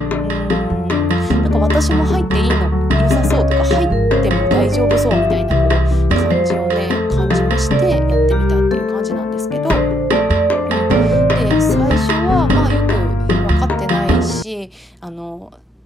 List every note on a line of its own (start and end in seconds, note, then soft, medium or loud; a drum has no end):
0.00 0.64 A#1 medium
0.11 0.44 D3 medium
0.11 0.44 D4 medium
0.11 0.44 D5 medium
0.11 high bongo medium
0.30 high bongo soft
0.30 high timbale medium
0.50 0.83 F3 medium
0.50 0.83 F4 medium
0.50 0.83 A4 medium
0.50 high bongo medium
0.50 high timbale medium
0.70 1.26 F2 medium
0.70 high bongo soft
0.90 1.07 D3 medium
0.90 1.07 D4 medium
0.90 1.07 D5 medium
0.90 high bongo medium
0.90 high timbale medium
1.10 1.43 F3 medium
1.10 1.43 F4 medium
1.10 1.43 A4 medium
1.10 high timbale medium
1.30 2.24 D2 medium
1.30 high bongo soft
1.30 low bongo medium
1.30 high timbale medium
1.30 low timbale medium
1.50 1.83 D3 medium
1.50 1.83 D4 medium
1.50 1.84 D5 medium
1.50 high bongo soft
1.70 high bongo medium
1.70 high timbale medium
1.90 2.24 F#3 medium
1.90 2.24 F#4 medium
1.90 2.24 A4 medium
1.90 high bongo soft
1.90 high timbale medium
2.10 high bongo medium
2.30 2.86 D2 medium
2.30 2.63 F#3 medium
2.30 2.64 F#4 medium
2.30 2.64 A4 medium
2.30 high bongo soft
2.30 high timbale medium
2.50 high bongo medium
2.50 high timbale medium
2.71 3.04 F#3 medium
2.71 3.04 F#4 medium
2.71 3.04 A4 medium
2.90 3.85 C#2 medium
2.90 3.12 E5 medium
2.90 high bongo soft
2.90 low bongo medium
2.90 high timbale medium
3.10 3.27 C#3 medium
3.10 3.28 C#4 medium
3.10 3.28 C#5 medium
3.10 3.53 D#5 loud
3.10 high bongo medium
3.10 high timbale medium
3.24 low bongo medium
3.31 3.64 C#3 medium
3.31 3.64 C#4 medium
3.31 3.65 C#5 medium
3.31 high bongo medium
3.50 3.72 C#5 medium
3.50 high bongo soft
3.50 high timbale medium
3.71 4.04 F3 medium
3.71 4.04 F4 medium
3.71 4.04 G#4 medium
3.71 3.92 F5 medium
3.71 high bongo medium
3.71 high timbale medium
3.90 4.46 G#1 medium
3.90 4.12 A#4 medium
3.90 high bongo soft
4.10 4.27 C#3 medium
4.10 4.27 C#4 medium
4.10 4.20 C5 medium
4.10 4.27 C#5 medium
4.10 high bongo medium
4.10 high timbale medium
4.30 4.63 F3 medium
4.30 4.64 F4 medium
4.30 4.64 G#4 medium
4.30 4.41 C#5 medium
4.30 high timbale medium
4.50 5.45 G1 medium
4.50 4.60 C5 medium
4.50 high bongo soft
4.50 low bongo medium
4.50 high timbale medium
4.50 low timbale medium
4.71 5.04 D3 medium
4.71 5.04 D4 medium
4.71 5.04 D5 medium
4.71 5.09 D5 medium
4.71 high bongo soft
4.91 high bongo medium
4.91 high timbale medium
5.11 5.44 F3 medium
5.11 5.44 F4 medium
5.11 5.44 G4 medium
5.11 5.87 E5 medium
5.11 high bongo soft
5.11 high timbale medium
5.31 high bongo medium
5.50 6.06 C2 medium
5.50 5.84 E3 medium
5.50 5.84 E4 medium
5.50 5.84 G4 medium
5.50 high bongo soft
5.50 high timbale medium
5.70 high bongo medium
5.70 high timbale medium
5.91 6.24 E3 medium
5.91 6.24 E4 medium
5.91 6.24 G4 medium
6.10 7.04 F2 medium
6.10 6.20 D5 medium
6.10 high bongo soft
6.10 low bongo medium
6.10 high timbale medium
6.10 low timbale medium
6.30 6.47 F3 medium
6.30 6.47 F4 medium
6.30 6.72 C5 medium
6.30 6.47 F5 medium
6.30 high bongo soft
6.30 high timbale medium
6.50 6.83 F3 medium
6.50 6.84 F4 medium
6.50 6.84 F5 medium
6.50 high bongo medium
6.70 7.08 A4 medium
6.70 high bongo soft
6.70 high timbale medium
6.90 7.23 A3 medium
6.90 7.23 A4 medium
6.90 7.24 C5 medium
6.90 high bongo medium
6.90 high timbale medium
7.10 7.67 C2 medium
7.10 high bongo soft
7.18 7.31 G4 medium
7.30 7.47 F3 medium
7.30 7.47 F4 medium
7.30 7.72 A4 medium
7.30 7.47 F5 medium
7.30 high bongo medium
7.30 high timbale medium
7.50 7.83 A3 medium
7.50 7.83 A4 medium
7.50 7.83 C5 medium
7.50 high timbale medium
7.70 8.64 C2 medium
7.70 8.12 D5 medium
7.70 high bongo soft
7.70 low bongo medium
7.70 high timbale medium
7.90 8.24 D#3 medium
7.90 8.24 D#4 medium
7.90 8.24 D#5 medium
7.90 high bongo soft
8.12 8.30 A#4 medium
8.31 8.64 G3 medium
8.31 8.64 G4 medium
8.31 8.72 G4 medium
8.31 8.64 A#4 medium
8.71 9.04 A3 medium
8.71 9.04 A4 medium
8.71 9.47 A4 medium
8.71 9.04 C5 medium
9.10 9.43 A3 medium
9.10 9.43 A4 medium
9.10 9.44 C5 medium
9.50 9.67 D3 medium
9.50 9.67 D4 medium
9.50 9.67 D5 medium
9.70 10.26 A#1 medium
9.70 10.03 D3 medium
9.70 10.04 D4 medium
9.70 10.09 C5 medium
9.70 10.04 D5 medium
9.70 high bongo medium
9.70 high timbale medium
9.91 high bongo soft
10.11 10.43 A3 medium
10.11 10.43 A4 medium
10.11 10.48 D5 medium
10.11 10.44 A5 medium
10.11 high bongo medium
10.11 high timbale medium
10.11 low timbale medium
10.30 10.86 F2 medium
10.30 high bongo soft
10.30 high timbale medium
10.50 10.67 D4 medium
10.50 10.88 C5 medium
10.50 10.67 D5 medium
10.50 10.67 D6 medium
10.50 high bongo medium
10.70 11.03 A3 medium
10.70 11.04 A4 medium
10.70 11.04 A5 medium
10.70 high bongo soft
10.70 high timbale medium
10.90 11.84 A1 medium
10.90 11.32 D5 loud
10.90 high bongo soft
10.90 low bongo medium
10.90 high timbale medium
10.90 low timbale medium
11.11 11.43 C3 medium
11.11 11.43 C4 medium
11.11 11.44 C5 medium
11.30 11.68 D#5 loud
11.30 high bongo medium
11.30 high timbale medium
11.50 11.67 D#3 medium
11.50 11.67 D#4 medium
11.50 11.67 D#5 medium
11.50 high bongo soft
11.50 high timbale medium
11.69 11.87 C3 medium
11.69 11.87 C4 medium
11.69 11.79 C5 medium
11.69 11.87 C5 medium
11.69 high bongo medium
11.69 low timbale medium
11.89 12.27 D2 medium
11.89 12.23 A3 medium
11.89 12.23 A4 medium
11.89 12.46 A4 medium
11.89 12.23 A5 medium
11.89 high bongo soft
11.89 high timbale medium
12.09 high bongo medium
12.09 high timbale loud
12.29 12.48 A1 medium
12.29 12.62 C3 medium
12.29 12.63 C4 medium
12.29 12.63 C5 medium
12.29 high bongo soft
12.49 13.43 G1 medium
12.49 high bongo soft
12.49 low bongo medium
12.49 high timbale loud
12.49 low timbale medium
12.70 12.86 D3 medium
12.70 12.86 D4 medium
12.70 12.86 D5 medium
12.70 high timbale medium
12.89 13.22 A#2 medium
12.89 13.23 A#3 medium
12.89 13.23 A#4 medium
12.89 high bongo medium
12.89 high timbale medium
13.09 high bongo soft
13.29 13.62 F3 medium
13.29 13.62 F4 medium
13.29 13.62 F5 medium
13.29 high bongo medium
13.29 high timbale medium
13.29 low timbale medium
13.49 14.05 D2 medium
13.49 high bongo soft
13.49 high timbale medium
13.70 13.86 A#3 medium
13.70 13.86 A#4 medium
13.70 13.86 A#5 medium
13.70 high bongo medium
13.89 14.22 F3 medium
13.89 14.23 F4 medium
13.89 14.23 F5 medium
13.89 high bongo soft
13.89 high timbale medium
14.08 14.42 E2 medium
14.08 high bongo soft
14.08 low bongo medium
14.08 high timbale medium
14.08 low timbale medium
14.29 14.42 A#2 medium
14.29 14.42 A#3 medium
14.29 14.42 A#4 medium